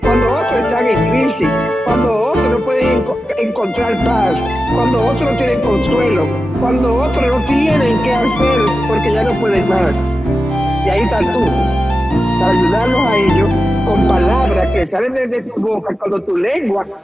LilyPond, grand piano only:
\new Staff \with { instrumentName = "Grand piano" } { \clef bass \time 4/4 \key d \minor \tempo 4 = 129 <g,, g, g bes d' a'>8 r8 <d, d g bes d' a'>8 r8 <a,, a, e a d' a'>8 r8 <a,, a, e a cis' a'>8 r8 | <d f a>8 r8 <d f a>8 r8 <d f a>8 r4. | \key f \major <f, f a c' a'>8 <c, c f a c' a'>4. <bes,, bes, d f bes f'>2 | <c, c e g e'>8 <g,, g, c e g e'>4. <c, c f a f'>2 |
<d, d f a f'>8 <a,, a, d f a f'>4. <d, d f bes f'>2 | <c, c f a f'>8 <c, c f a f'>4. <c, c e g d'>2 | <f, c f a f'>8 <c, c f a f'>4. <bes,, bes, d f bes f'>2 | <c, c e g e'>8 <g,, g, c e g e'>4. <c, c f a f'>2 | }